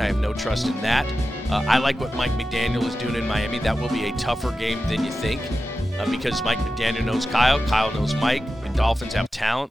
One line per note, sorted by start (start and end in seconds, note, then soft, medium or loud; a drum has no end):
0.00 0.12 E4 medium
0.09 0.21 B1 medium
0.09 0.36 D4 loud
0.09 kick loud
0.09 closed hi-hat medium
0.24 muted conga soft
0.35 0.51 A3 medium
0.35 0.52 D4 medium
0.35 0.65 E4 medium
0.35 0.52 F#4 medium
0.35 0.52 D5 medium
0.35 muted upright bass stroke soft
0.35 closed hi-hat medium
0.50 0.61 B2 loud
0.64 1.45 F#4 medium
0.64 snare loud
0.64 clap medium
0.64 closed hi-hat medium
0.64 muted conga soft
0.64 high conga medium
0.76 0.93 A3 medium
0.76 0.93 D4 medium
0.76 0.93 F#4 medium
0.76 0.92 C#5 medium
0.76 closed hi-hat medium
0.76 muted conga soft
0.91 1.13 B1 medium
0.91 closed hi-hat medium
0.91 low conga medium
1.03 1.16 A3 medium
1.03 1.17 D4 medium
1.03 1.12 F#4 medium
1.03 1.17 F#4 soft
1.03 1.12 A4 medium
1.03 1.13 C#5 medium
1.03 1.16 C#5 medium
1.17 1.30 A3 medium
1.17 1.30 D4 medium
1.17 1.30 F#4 medium
1.17 1.30 C#5 medium
1.17 kick loud
1.17 closed hi-hat loud
1.17 low conga medium
1.31 1.52 A3 medium
1.31 1.52 D4 medium
1.31 1.39 F#4 medium
1.31 1.52 F#4 medium
1.31 1.39 A4 medium
1.31 1.40 C#5 medium
1.31 1.52 C#5 medium
1.31 muted conga soft
1.45 1.67 D2 medium
1.45 open hi-hat medium
1.45 high conga medium
1.58 1.76 F#4 medium
1.58 1.76 A4 medium
1.58 1.76 D5 loud
1.72 1.84 A4 loud
1.72 snare loud
1.72 clap medium
1.72 closed hi-hat medium
1.86 high conga medium
1.98 2.13 B1 medium
1.98 2.07 F#4 loud
1.98 open hi-hat medium
1.98 low conga medium
2.06 2.15 E4 medium
2.13 2.24 C2 medium
2.13 2.33 A3 medium
2.13 2.33 D4 medium
2.13 2.33 F#4 medium
2.13 2.52 F#4 loud
2.13 2.33 C#5 medium
2.26 2.38 B1 medium
2.26 kick loud
2.26 closed hi-hat medium
2.26 muted conga soft
2.40 closed hi-hat soft
2.40 muted conga soft
2.53 2.73 A3 medium
2.53 2.73 D4 medium
2.53 2.82 F#4 loud
2.53 2.73 F#4 medium
2.53 2.74 C#5 medium
2.53 muted upright bass stroke soft
2.53 closed hi-hat medium
2.67 2.78 B2 loud
2.81 3.09 B3 loud
2.81 snare loud
2.81 clap medium
2.81 closed hi-hat medium
2.81 high conga medium
2.94 3.10 A3 medium
2.94 3.10 D4 medium
2.94 3.10 F#4 medium
2.94 3.09 D5 loud
2.94 muted conga soft
3.07 3.30 B1 medium
3.07 3.61 D4 loud
3.07 closed hi-hat medium
3.07 low conga medium
3.21 3.34 A3 medium
3.21 3.33 D4 medium
3.21 3.33 F#4 medium
3.21 3.30 F#4 medium
3.21 3.30 A4 medium
3.21 3.33 C#5 medium
3.21 3.30 D5 medium
3.35 3.47 A3 medium
3.35 3.47 D4 medium
3.35 3.47 F#4 medium
3.35 3.47 D5 medium
3.35 kick loud
3.35 closed hi-hat medium
3.35 low conga medium
3.48 3.64 A3 medium
3.48 3.64 D4 medium
3.48 3.64 F#4 medium
3.48 3.57 F#4 medium
3.48 3.57 A4 medium
3.48 3.63 C#5 medium
3.48 3.57 D5 medium
3.61 3.84 D2 medium
3.61 3.77 E4 medium
3.61 kick loud
3.61 open hi-hat medium
3.61 high conga medium
3.75 3.87 F#4 medium
3.75 4.10 F#4 medium
3.75 4.10 A4 medium
3.75 4.10 D5 loud
3.88 4.43 F#4 loud
3.88 snare loud
3.88 clap medium
3.88 closed hi-hat medium
3.88 muted conga soft
4.02 muted conga soft
4.02 high conga medium
4.15 4.27 B1 medium
4.15 open hi-hat medium
4.15 low conga medium
4.30 4.41 F2 medium
4.42 4.54 E2 medium
4.42 4.71 E4 loud
4.42 kick loud
4.42 closed hi-hat medium
4.42 muted conga soft
4.69 4.89 B3 medium
4.69 4.96 D4 medium
4.69 4.90 F#4 medium
4.69 4.90 G#4 medium
4.69 4.90 E5 medium
4.69 muted upright bass stroke soft
4.69 closed hi-hat medium
4.84 4.95 E3 medium
4.96 5.74 E4 loud
4.96 snare loud
4.96 clap medium
4.96 closed hi-hat medium
4.96 high conga medium
5.10 5.31 B3 medium
5.10 5.31 F#4 medium
5.10 5.30 G#4 medium
5.10 5.30 D5 medium
5.10 muted conga soft
5.23 5.46 E2 medium
5.23 kick medium
5.23 open hi-hat medium
5.23 low conga medium
5.37 5.48 B3 soft
5.37 5.49 F#4 soft
5.37 5.49 G#4 medium
5.37 5.46 G#4 medium
5.37 5.46 B4 medium
5.37 5.49 D5 medium
5.37 5.46 D5 medium
5.49 5.62 B3 medium
5.49 5.63 F#4 medium
5.49 5.63 G#4 medium
5.49 5.61 D5 medium
5.49 kick loud
5.49 closed hi-hat loud
5.49 low conga medium
5.63 5.80 B3 medium
5.63 5.80 F#4 medium
5.63 5.79 G#4 medium
5.63 5.74 G#4 medium
5.63 5.74 B4 medium
5.63 5.79 D5 medium
5.63 5.74 D5 medium
5.77 6.00 F#2 medium
5.77 open hi-hat medium
5.77 high conga medium
5.92 6.26 G#4 loud
5.92 6.26 B4 medium
5.92 6.26 D5 loud
6.04 6.16 G#4 medium
6.04 snare loud
6.04 clap medium
6.04 closed hi-hat medium
6.04 muted conga soft
6.18 muted conga soft
6.18 high conga medium
6.31 6.43 E2 medium
6.31 6.82 F#4 loud
6.31 closed hi-hat medium
6.31 low conga medium
6.46 6.57 C2 medium
6.46 6.62 B3 medium
6.46 6.61 F#4 medium
6.46 6.61 G#4 medium
6.46 6.61 D5 medium
6.59 6.70 B1 medium
6.59 kick loud
6.59 closed hi-hat medium
6.73 muted conga soft
6.85 7.01 A3 medium
6.85 7.01 D4 medium
6.85 7.01 F#4 medium
6.85 7.15 F#4 medium
6.85 7.02 C#5 loud
6.85 muted upright bass stroke soft
6.85 closed hi-hat medium
7.00 7.11 B2 loud
7.12 7.42 B3 loud
7.12 snare loud
7.12 clap medium
7.12 closed hi-hat medium
7.12 muted conga soft
7.12 high conga medium
7.26 7.48 A3 medium
7.26 7.47 D4 medium
7.26 7.47 F#4 medium
7.26 7.46 D5 medium
7.26 closed hi-hat medium
7.40 7.63 B1 medium
7.40 7.97 D4 loud
7.40 closed hi-hat medium
7.40 low conga medium
7.53 7.65 A3 medium
7.53 7.66 D4 soft
7.53 7.65 F#4 medium
7.53 7.63 F#4 medium
7.53 7.63 A4 medium
7.53 7.65 C#5 medium
7.53 7.63 D5 loud
7.66 7.79 A3 medium
7.66 7.79 D4 medium
7.66 7.79 F#4 medium
7.66 7.80 D5 medium
7.66 kick loud
7.66 closed hi-hat medium
7.66 low conga medium
7.80 7.97 A3 medium
7.80 7.97 D4 medium
7.80 7.90 F#4 medium
7.80 7.96 F#4 medium
7.80 7.90 A4 medium
7.80 7.96 C#5 medium
7.80 7.90 D5 medium
7.80 muted conga soft
7.93 8.17 D2 loud
7.93 8.10 E4 medium
7.93 kick medium
7.93 open hi-hat medium
7.93 high conga medium
8.08 8.23 D4 medium
8.08 8.25 F#4 medium
8.08 8.25 A4 medium
8.08 8.25 D5 loud
8.20 8.76 E4 loud
8.20 snare loud
8.20 clap medium
8.20 closed hi-hat medium
8.20 muted conga soft
8.34 muted conga soft
8.34 high conga medium
8.47 8.62 B1 medium
8.47 open hi-hat medium
8.47 low conga medium
8.62 8.73 C2 medium
8.74 8.86 B1 medium
8.74 8.89 D4 medium
8.74 kick loud
8.74 closed hi-hat medium
8.74 muted conga soft
8.88 muted conga soft
9.02 9.22 A3 medium
9.02 9.22 D4 medium
9.02 9.26 E4 medium
9.02 9.22 F#4 medium
9.02 9.23 D5 medium
9.02 muted upright bass stroke soft
9.02 closed hi-hat medium
9.16 9.26 B2 loud